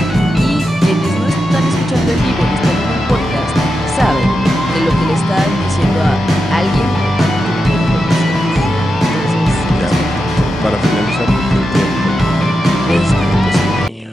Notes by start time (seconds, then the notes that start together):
Already playing: G1 C3 G3 C4 E5
0.10 F#5
0.14 A1 A2 E3 A3, kick, closed hi-hat
0.35 A1 A2 E3 A3 E5, kick, closed hi-hat
0.60 A1 A2 E3, closed hi-hat
0.68 D5
0.81 A1 A2 E3, snare, closed hi-hat
1.04 G2 A2 E3 A3 C#5, closed hi-hat
1.28 A1 A2 E3, snare
1.50 A2 E3, snare
1.60 snare
1.72 A1, snare
1.76 A2 E3 A3
1.95 E1 A2, snare
1.99 E3
2.06 snare
2.17 D1 D2 A2 D3, kick, crash
2.41 D2 A2 D3 A4, kick
2.63 D1 D2 A2 E5, snare, open hi-hat
2.67 D3
2.87 D1 D2 A2 D3
3.09 D1 D2 A2 D3 D5, kick, open hi-hat
3.32 D1 D2 A2 D3
3.55 D1 D2 A2 D3 A4, snare, open hi-hat
3.79 D2 A2 D3
3.99 C2 C3 G3 C4, kick, open hi-hat
4.05 C5
4.23 C2 C3 G3 C4, kick
4.45 C2 C3 G3 C4, snare, open hi-hat
4.68 C2 C3 G3 C4, snare
4.90 A1 C3 G3 C4, kick, open hi-hat
5.14 C3 G3 C4
5.37 C2 C3 G3 C4, snare, open hi-hat
5.60 F#1 C3 G3 C4
5.81 G1 G2 D3 G3, kick, open hi-hat
6.05 G2 D3 G3, kick
6.28 G1 G2 D3 G3, snare, open hi-hat
6.51 G1 G2 D3 G3
6.64 snare
6.74 G1 G2 D3 G3, kick, open hi-hat
6.96 G1 G2 D3 G3 D5
7.19 G1 G2 D3 G3 F#5, snare, open hi-hat
7.42 A1 A2 E3 A3
7.65 A1 A2 E3 A3 E5, kick, open hi-hat
7.87 A1 A2 E3 A3, kick
8.08 A1 A2 E3 A3 B4, snare, open hi-hat
8.33 A1 A2 E3 A3, snare
8.55 G1 A2 E3 A3 A4, kick, open hi-hat
8.78 A2 E3 A3
9.01 A1 A2 E3 A3, snare, open hi-hat
9.24 A1 A2 E3 A3
9.46 D1 D2 A2 D3, kick, open hi-hat
9.69 D2 A2 D3, kick
9.91 D1 D2 A2 D3, snare, open hi-hat
10.16 D1 D2 A2 D3
10.27 snare
10.37 D1 D2 A2 D3, kick, open hi-hat
10.60 D1 D2 A2 D3
10.82 B1 D2 A2 D3 F#5, snare, open hi-hat
11.06 D2 A2 D3 E5
11.28 C2 C3 G3 C4, kick, open hi-hat
11.50 C2 C3 G3 C4, kick
11.63 A5
11.74 C2 C3 G3 C4, snare, open hi-hat
11.97 C2 C3 G3 C4
12.08 F#5
12.19 A1 C3 G3 C4 E5, kick, open hi-hat
12.41 C3 G3 C4 D5
12.64 C2 C3 G3 C4, snare, open hi-hat
12.87 F#1 C3 G3 C4 E5
13.09 G1 G2 D3 G3, kick, open hi-hat
13.32 G2 D3 G3 B4, kick
13.54 G1 G2 D3 G3, snare, open hi-hat
13.77 G1 G2 D3 G3
13.81 D5